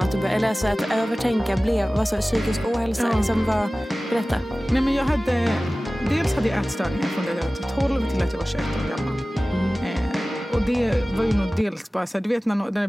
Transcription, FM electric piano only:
0.00 2.30 G3 medium
0.00 2.30 A#3 medium
0.00 2.31 C4 medium
0.00 2.31 D#4 medium
0.00 2.31 G4 loud
2.34 3.08 G3 medium
2.34 3.09 A#3 medium
2.34 3.09 C4 medium
2.34 3.09 D#4 medium
2.34 3.09 G4 medium
3.11 5.41 G#3 medium
3.11 5.42 A#3 medium
3.11 5.42 C4 medium
3.11 5.43 D#4 medium
3.11 5.43 G4 loud
5.46 6.20 G#3 medium
5.46 6.20 A#3 medium
5.46 6.20 C4 medium
5.46 6.20 D#4 medium
5.46 6.21 G5 medium
6.23 8.53 G3 medium
6.23 8.54 A#3 medium
6.23 8.54 C4 medium
6.23 8.54 D#4 medium
6.23 8.55 G4 loud
8.58 9.32 D#3 medium
8.58 9.32 A#3 medium
8.58 9.32 C4 medium
8.58 9.32 D#4 medium
8.58 9.32 G5 medium
9.35 11.62 G#3 loud
9.35 11.62 A#3 medium
9.35 11.62 C4 medium
9.35 11.62 D#4 medium
9.35 11.62 G5 loud

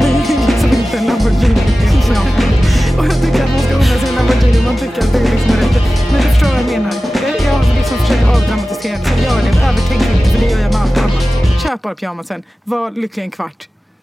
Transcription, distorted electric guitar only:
0.01 0.12 F3 medium
0.14 0.47 F3 medium
0.48 0.61 A#3 loud
0.61 0.67 G#3 loud
0.72 0.84 D#4 medium
1.56 1.62 G#3 loud
1.68 1.80 A#3 loud
1.92 2.03 F3 medium
2.04 2.38 F3 medium
2.39 2.51 A#3 medium
2.52 2.58 G#3 loud
2.63 2.75 D#4 medium
3.47 3.58 D#4 medium
3.58 3.70 A#3 loud
3.82 3.93 F3 medium
3.95 4.28 F3 medium
4.30 4.42 A#3 medium
4.42 4.48 G#3 loud
4.53 4.65 D#4 medium
5.38 5.48 D#4 medium
5.49 5.61 A#3 loud
5.73 5.84 F3 medium
5.85 6.19 F3 medium
6.20 6.32 A#3 loud
6.33 6.39 G#3 loud
6.44 6.56 D#4 medium
7.28 7.39 D#4 medium
7.39 7.51 A#3 loud
7.63 7.74 F3 medium
7.76 8.09 F3 medium
8.10 8.23 A#3 loud
8.23 8.29 G#3 loud
8.35 8.46 D#4 medium
9.18 9.29 D#4 medium
9.29 9.42 A#3 loud
9.53 9.65 F3 medium
9.66 10.00 F3 medium
10.01 10.13 A#3 loud
10.14 10.19 G#3 loud
10.25 10.37 D#4 medium
11.09 11.19 D#4 medium
11.20 11.32 A#3 loud
11.44 11.55 F3 medium
11.56 11.69 F3 medium

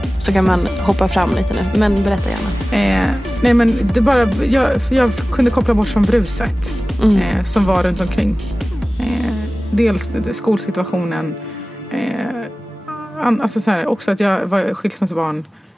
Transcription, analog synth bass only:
0.14 0.23 D2 medium
0.25 0.34 D2 loud
0.36 0.44 D2 loud
0.57 0.66 D2 medium
0.68 0.77 D2 loud
0.78 0.87 D2 medium
1.00 1.09 D2 medium
1.11 1.19 D2 loud
1.21 1.30 D2 medium
1.43 1.52 D2 medium
1.53 1.62 D2 loud
1.64 1.73 D2 loud
1.86 1.95 D1 medium
1.96 2.05 D2 loud
2.07 2.16 D2 medium
2.29 2.37 A#1 medium
2.39 2.48 A#1 loud
2.50 2.59 A#1 medium
2.71 2.80 A#1 medium
2.82 2.91 A#1 loud
2.93 3.02 A#1 medium
3.14 3.23 A#1 medium
3.25 3.34 A#1 medium
3.36 3.44 A#1 medium
3.57 3.66 A#1 medium
3.68 3.77 A#1 loud
3.78 3.87 A#1 medium
4.00 4.09 D2 medium
4.11 4.19 D2 medium
4.21 4.30 D2 medium
4.43 4.52 D2 medium
4.53 4.62 D2 loud
4.64 4.73 D2 medium
4.85 4.94 D2 medium
4.96 5.05 D2 medium
5.07 5.16 D2 medium
5.28 5.37 D2 medium
5.39 5.48 D2 loud
5.50 5.59 D2 medium
5.71 5.80 G1 medium
5.82 5.91 G1 medium
5.93 6.02 G1 medium
6.14 6.23 G1 medium
6.25 6.34 G1 loud
6.36 6.44 G1 medium
6.57 6.66 G1 medium
6.68 6.77 G1 loud
6.78 6.87 G1 medium
7.00 7.09 G1 medium
7.11 7.19 G1 loud
7.21 7.30 G1 medium
7.43 7.52 A1 medium
7.54 7.62 A1 medium
7.64 7.73 A1 medium
7.86 7.94 A1 medium
7.96 8.05 A1 loud
8.07 8.16 A1 medium
8.29 8.37 A1 medium
8.39 8.48 A1 medium
8.50 8.59 A1 medium
8.71 8.80 A1 medium
8.82 10.28 D2 medium

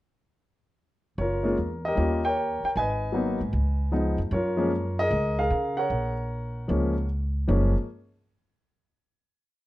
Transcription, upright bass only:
1.18 1.54 F#1 medium
1.58 1.94 E2 medium
1.97 2.59 D#2 medium
2.63 muted upright bass stroke soft
2.76 3.37 G#1 medium
3.41 3.52 G#2 medium
3.53 4.15 C#2 medium
4.18 4.30 F2 medium
4.31 5.07 F#2 medium
5.11 5.48 C#2 medium
5.50 5.87 C#3 medium
5.90 6.65 A#1 medium
6.69 7.44 C#2 medium
7.49 7.73 F#1 medium

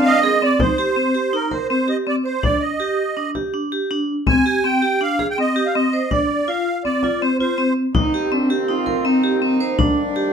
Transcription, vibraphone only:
0.23 0.35 G#4 medium
0.42 0.53 C4 medium
0.60 0.71 D#4 medium
0.78 0.90 G4 medium
0.96 1.08 C4 medium
1.14 1.26 G4 medium
1.33 1.45 D#4 medium
1.51 1.63 A#4 medium
1.70 1.82 C4 medium
1.88 2.00 G4 medium
2.07 2.18 C4 medium
2.26 2.37 C5 medium
2.43 2.66 D4 medium
2.80 3.03 G4 medium
3.17 3.28 D4 medium
3.35 3.47 G4 medium
3.54 3.65 D4 medium
3.72 3.84 G4 medium
3.91 4.13 D4 medium
4.27 4.39 C4 medium
4.46 4.57 G4 medium
4.64 4.76 C4 medium
4.82 4.94 G4 medium
5.01 5.12 D4 medium
5.19 5.31 G#4 medium
5.38 5.49 C4 medium
5.56 5.67 G4 medium
5.75 5.86 C4 medium
5.93 6.04 C5 medium
6.11 6.34 D4 medium
6.48 6.71 F4 medium
6.85 6.96 C4 medium
7.04 7.15 F4 medium
7.22 7.33 C4 medium
7.40 7.52 F4 medium
7.58 7.81 C4 medium
7.95 8.06 D#4 medium
8.14 8.25 G4 medium
8.32 8.43 C4 medium
8.50 8.62 G4 medium
8.69 8.80 D#4 medium
8.86 8.98 A#4 medium
9.05 9.17 C4 medium
9.24 9.35 G4 medium
9.42 9.54 C4 medium
9.60 9.72 C5 medium
9.79 10.02 D4 medium
10.16 10.32 G4 medium

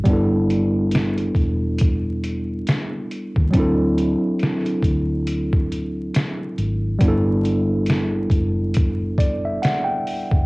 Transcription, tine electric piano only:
0.04 3.49 G3 medium
0.04 3.50 B3 medium
0.09 3.51 D4 medium
0.09 3.52 E4 medium
0.13 3.53 A4 medium
3.50 6.96 F#3 medium
3.50 6.97 C4 medium
3.55 6.98 D4 medium
3.55 6.99 E4 medium
3.59 7.00 A4 medium
6.99 10.44 G3 medium
6.99 10.45 B3 medium
7.04 10.45 D4 medium
7.04 10.45 E4 medium
7.08 10.45 A4 loud
9.19 9.42 D5 medium
9.45 9.62 E5 medium
9.63 9.86 F#5 medium
9.85 10.44 G5 medium

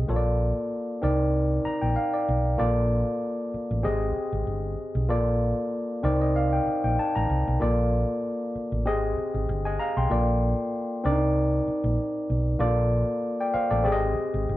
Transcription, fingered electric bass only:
0.09 0.51 A#1 medium
1.03 1.58 C2 medium
1.66 muted fingered electric bass stroke soft
1.82 1.95 A#1 medium
2.29 2.56 B1 medium
2.60 3.02 A#1 medium
3.54 muted fingered electric bass stroke soft
3.71 3.83 A1 medium
3.84 4.12 G#1 medium
4.16 muted fingered electric bass stroke soft
4.33 4.45 G#1 medium
4.47 4.74 G1 medium
4.95 5.10 B1 medium
5.10 5.52 A#1 medium
6.04 6.58 C2 medium
6.67 muted fingered electric bass stroke soft
6.84 6.96 A#1 medium
7.16 7.28 A1 medium
7.29 7.44 C2 medium
7.47 7.59 B1 medium
7.62 8.03 A#1 medium
8.55 muted fingered electric bass stroke soft
8.72 8.87 A1 medium
8.87 9.13 G#1 loud
9.18 muted fingered electric bass stroke soft
9.34 9.47 G#1 medium
9.49 9.76 G1 medium
9.97 10.09 B1 medium
10.11 10.53 A#1 loud
11.05 11.59 C2 medium
11.68 muted fingered electric bass stroke soft
11.84 11.96 A#1 medium
12.30 12.57 B1 medium
12.60 13.02 A#1 loud
13.54 muted fingered electric bass stroke soft
13.71 13.84 A1 medium
13.85 14.13 G#1 medium
14.17 muted fingered electric bass stroke soft
14.34 14.46 G#1 medium
14.49 14.57 G1 medium

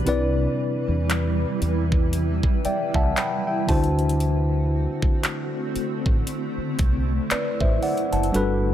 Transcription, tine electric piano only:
0.05 3.64 C3 medium
0.05 3.64 C4 medium
0.05 3.65 E4 medium
0.05 3.65 B4 medium
0.05 2.64 D5 medium
2.65 2.93 D5 medium
2.65 2.94 E5 medium
2.65 2.94 G5 medium
2.95 3.15 E5 medium
2.95 3.16 F#5 medium
2.95 3.16 A5 medium
3.17 3.46 G5 medium
3.17 3.45 B5 medium
3.47 3.96 E5 medium
3.47 3.96 G5 medium
3.67 7.77 D3 medium
3.67 7.78 D4 medium
3.67 7.78 E4 medium
3.67 7.79 F#4 medium
3.67 7.28 C5 medium
3.67 4.17 A5 medium
7.31 7.60 B4 medium
7.31 7.59 D5 medium
7.61 7.82 C5 medium
7.61 7.81 E5 medium
7.83 8.11 D5 medium
7.83 8.11 F#5 medium
8.13 8.62 F#5 medium
8.13 8.62 A5 medium
8.32 8.73 G3 medium
8.32 8.73 D4 medium
8.32 8.73 F#4 medium
8.32 8.73 A4 medium
8.32 8.73 B4 medium

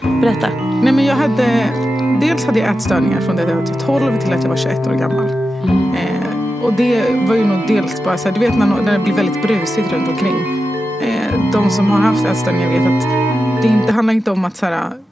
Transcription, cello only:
0.02 0.61 D#3 medium
0.60 0.89 F#3 medium
0.88 1.18 G3 medium
1.16 1.71 A3 medium
1.72 2.16 C4 medium
2.14 2.59 B3 medium
2.58 2.84 A3 medium
2.85 3.37 G3 medium
3.41 3.72 F#3 medium
3.71 4.83 E3 medium
5.60 5.70 G3 medium
5.68 6.29 F#3 medium
6.27 6.54 A3 medium
6.56 6.86 B3 medium
6.84 7.40 C4 medium
7.38 7.80 E4 medium
8.51 9.07 A3 medium
9.05 9.35 C4 medium
9.34 9.64 D4 medium
9.62 10.17 E4 medium
10.18 10.58 F#4 medium
11.30 11.90 F#3 medium
11.88 12.17 A3 medium
12.16 12.46 B3 medium
12.45 13.01 C4 medium
13.02 13.32 D#4 medium
13.31 13.91 B3 loud

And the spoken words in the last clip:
berätta. Nej men jag hade, dels hade jag ätstörningar från det att jag var 12 till att jag var 21 år gammal. Eh, och det var ju nog dels bara så här, du vet när, när det blir väldigt brusigt runt omkring. Eh, de som har haft ätstörningar vet att det inte handlar inte om att så här,